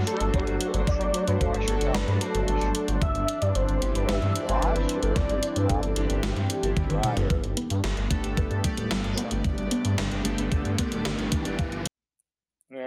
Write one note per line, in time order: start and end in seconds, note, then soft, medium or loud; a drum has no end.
0.00 2.98 F#3 medium
0.00 0.85 A3 medium
0.00 7.26 D4 medium
0.07 1.65 F#3 medium
0.07 1.65 A3 medium
0.07 1.65 D4 medium
0.07 1.65 F#4 medium
0.07 0.57 A4 medium
0.07 1.65 C5 medium
0.07 closed hi-hat medium
0.20 0.30 G1 medium
0.20 closed hi-hat soft
0.34 0.44 G1 medium
0.34 kick loud
0.34 closed hi-hat soft
0.47 0.57 G1 medium
0.47 closed hi-hat soft
0.61 closed hi-hat medium
0.74 0.84 G1 medium
0.74 closed hi-hat soft
0.87 0.97 G1 medium
0.87 1.28 D5 loud
0.87 kick loud
0.87 closed hi-hat medium
1.01 1.11 G1 medium
1.01 closed hi-hat soft
1.14 closed hi-hat medium
1.27 1.38 G2 medium
1.27 1.42 B4 medium
1.27 closed hi-hat soft
1.41 1.51 G1 loud
1.41 1.96 A4 loud
1.41 kick medium
1.41 closed hi-hat soft
1.54 1.64 G1 medium
1.54 closed hi-hat soft
1.68 1.78 G1 medium
1.68 2.18 F#3 loud
1.68 2.18 A3 medium
1.68 2.18 D4 medium
1.68 2.18 F#4 medium
1.68 2.18 A4 loud
1.68 closed hi-hat medium
1.81 1.91 G1 medium
1.81 closed hi-hat soft
1.94 2.04 G1 medium
1.94 2.22 B4 loud
1.94 snare loud
1.94 closed hi-hat medium
2.08 2.18 G2 medium
2.08 closed hi-hat soft
2.21 3.00 F#3 medium
2.21 3.00 A3 medium
2.21 3.00 D4 medium
2.21 3.00 F#4 medium
2.21 2.47 A4 loud
2.21 3.00 C5 medium
2.21 closed hi-hat medium
2.34 2.45 G1 medium
2.34 closed hi-hat soft
2.48 2.58 G1 loud
2.48 2.85 A4 loud
2.48 closed hi-hat soft
2.61 2.72 G1 medium
2.61 closed hi-hat soft
2.75 closed hi-hat medium
2.88 2.98 G1 medium
2.88 closed hi-hat soft
3.01 3.12 G1 loud
3.01 7.26 E3 medium
3.01 7.26 C4 medium
3.01 3.43 E5 loud
3.01 kick loud
3.01 closed hi-hat soft
3.15 3.25 G1 medium
3.15 closed hi-hat soft
3.28 closed hi-hat medium
3.41 3.52 G2 medium
3.41 3.56 D5 loud
3.41 closed hi-hat soft
3.55 3.65 G1 loud
3.55 3.97 C5 medium
3.55 closed hi-hat medium
3.69 3.79 G1 medium
3.69 closed hi-hat soft
3.82 3.92 G1 loud
3.82 4.32 G3 loud
3.82 4.32 C4 medium
3.82 4.32 D4 medium
3.82 4.32 E4 medium
3.82 4.32 G4 loud
3.82 closed hi-hat medium
3.95 4.05 G1 medium
3.95 4.08 B4 loud
3.95 closed hi-hat soft
4.09 4.19 G1 loud
4.09 4.46 E5 loud
4.09 snare loud
4.09 closed hi-hat medium
4.22 4.32 G2 medium
4.22 closed hi-hat soft
4.36 5.93 G3 medium
4.36 5.93 C4 medium
4.36 5.93 D4 medium
4.36 5.93 E4 medium
4.36 5.93 D5 medium
4.36 closed hi-hat medium
4.49 4.59 G1 medium
4.49 4.64 C5 medium
4.49 closed hi-hat soft
4.62 4.72 G1 medium
4.62 5.04 B4 loud
4.62 closed hi-hat soft
4.76 4.86 G1 medium
4.76 closed hi-hat soft
4.89 closed hi-hat medium
5.02 5.13 G1 medium
5.02 5.17 A4 medium
5.02 closed hi-hat soft
5.16 5.26 G1 loud
5.16 5.58 D5 loud
5.16 kick loud
5.16 snare soft
5.16 closed hi-hat medium
5.29 5.39 G1 medium
5.29 closed hi-hat soft
5.43 closed hi-hat medium
5.56 5.66 G2 medium
5.56 5.71 B4 medium
5.56 closed hi-hat medium
5.69 5.80 G1 medium
5.69 6.23 A4 medium
5.69 kick medium
5.69 closed hi-hat soft
5.83 5.93 G1 medium
5.83 closed hi-hat soft
5.96 6.06 G1 medium
5.96 6.47 G3 loud
5.96 6.47 C4 medium
5.96 6.47 D4 medium
5.96 6.47 E4 medium
5.96 6.47 G4 loud
5.96 closed hi-hat medium
6.10 6.20 G1 medium
6.10 closed hi-hat soft
6.23 6.33 G1 medium
6.23 7.00 G4 medium
6.23 snare loud
6.23 closed hi-hat medium
6.36 6.46 G2 medium
6.36 closed hi-hat soft
6.50 closed hi-hat medium
6.63 6.73 G1 medium
6.63 7.00 G3 medium
6.63 7.00 C4 medium
6.63 7.00 D4 medium
6.63 7.00 E4 medium
6.63 7.00 G4 medium
6.63 closed hi-hat medium
6.77 6.87 G1 loud
6.77 kick medium
6.77 closed hi-hat soft
6.77 high tom medium
6.90 7.00 G1 medium
6.90 closed hi-hat soft
6.90 high tom medium
7.03 7.15 G3 medium
7.03 7.15 C4 medium
7.03 7.15 D4 medium
7.03 7.15 E4 medium
7.03 7.15 A4 medium
7.03 closed hi-hat medium
7.03 mid tom medium
7.17 7.27 G1 medium
7.17 closed hi-hat medium
7.17 mid tom medium
7.30 7.40 G1 loud
7.30 7.41 G3 medium
7.30 11.55 G3 medium
7.30 11.55 A3 medium
7.30 11.55 B3 medium
7.30 kick loud
7.30 closed hi-hat medium
7.30 riser medium
7.44 7.54 G1 medium
7.44 closed hi-hat soft
7.57 7.67 B3 loud
7.57 closed hi-hat medium
7.70 7.81 G2 medium
7.70 closed hi-hat medium
7.84 7.94 G1 loud
7.84 8.09 G4 medium
7.84 snare loud
7.84 closed hi-hat medium
7.97 8.07 G1 medium
7.97 closed hi-hat soft
8.11 8.21 G1 medium
8.11 8.61 A3 loud
8.11 8.28 A3 medium
8.11 8.61 B3 medium
8.11 8.61 D4 medium
8.11 8.61 G4 medium
8.11 8.61 A4 loud
8.11 kick loud
8.11 closed hi-hat medium
8.24 8.34 G1 medium
8.24 closed hi-hat medium
8.37 8.47 G1 loud
8.37 8.55 B4 medium
8.37 kick loud
8.37 closed hi-hat medium
8.51 8.61 G2 medium
8.51 closed hi-hat soft
8.64 8.82 G3 medium
8.64 10.22 A3 medium
8.64 10.22 B3 medium
8.64 10.22 D4 medium
8.64 10.22 G4 medium
8.64 10.22 D5 medium
8.64 kick medium
8.64 closed hi-hat medium
8.77 8.88 D1 medium
8.77 closed hi-hat medium
8.91 9.01 G1 medium
8.91 9.08 G3 loud
8.91 snare loud
8.91 closed hi-hat medium
9.04 9.14 G1 medium
9.04 closed hi-hat soft
9.18 9.43 B3 loud
9.18 closed hi-hat medium
9.31 9.41 G1 medium
9.31 closed hi-hat medium
9.44 9.55 G1 loud
9.44 9.62 G3 medium
9.44 kick loud
9.44 closed hi-hat medium
9.58 9.68 G1 medium
9.58 closed hi-hat soft
9.71 9.97 B3 loud
9.71 closed hi-hat medium
9.85 9.95 G2 medium
9.85 closed hi-hat medium
9.98 10.08 G1 loud
9.98 10.16 B4 loud
9.98 snare loud
9.98 closed hi-hat medium
10.11 10.22 G1 medium
10.11 closed hi-hat soft
10.25 10.35 G1 medium
10.25 10.35 A3 medium
10.25 10.75 A3 loud
10.25 10.75 B3 medium
10.25 10.75 D4 medium
10.25 10.75 G4 medium
10.25 10.75 A4 loud
10.25 closed hi-hat medium
10.38 10.48 G1 medium
10.38 closed hi-hat medium
10.52 10.62 G1 medium
10.52 10.62 G3 medium
10.52 kick loud
10.52 closed hi-hat medium
10.65 10.75 G2 medium
10.65 closed hi-hat soft
10.78 11.57 A3 medium
10.78 11.57 B3 medium
10.78 10.89 B3 loud
10.78 11.57 D4 medium
10.78 11.57 G4 medium
10.78 11.57 D5 medium
10.78 kick medium
10.78 closed hi-hat loud
10.92 11.02 D1 medium
10.92 closed hi-hat medium
11.05 11.15 G1 loud
11.05 11.31 G4 medium
11.05 snare loud
11.05 closed hi-hat medium
11.18 11.29 G1 medium
11.18 closed hi-hat soft
11.32 11.50 A3 medium
11.32 kick loud
11.32 closed hi-hat medium
11.45 11.55 G1 medium
11.45 closed hi-hat medium
11.59 11.69 G1 loud
11.59 11.87 D#3 medium
11.59 11.87 F3 medium
11.59 11.87 A#3 medium
11.59 11.76 F5 medium
11.59 kick loud
11.59 closed hi-hat medium
11.72 11.82 G1 medium
11.72 closed hi-hat soft